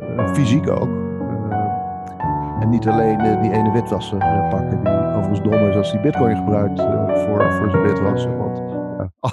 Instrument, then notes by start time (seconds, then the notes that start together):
grand piano
Already playing: E2 B2 E3 G3 D5 E5
0.19 F#2 C#5
0.53 C#3
0.86 A#3
1.21 C#4
1.51 F#5
2.20 D2 A5
2.56 A2
2.88 D3 G5
3.20 F#3 F#5
3.54 A5
4.21 E2 G5
4.55 B2
4.86 E3 E5
5.20 G3
5.52 D5
6.15 F#2 F#5
6.47 D3
6.78 F#3 E5
7.09 D4 D5
7.40 F#2 C#5
7.74 C#3 A#4
8.06 B2 B4
8.38 F#3
8.72 D4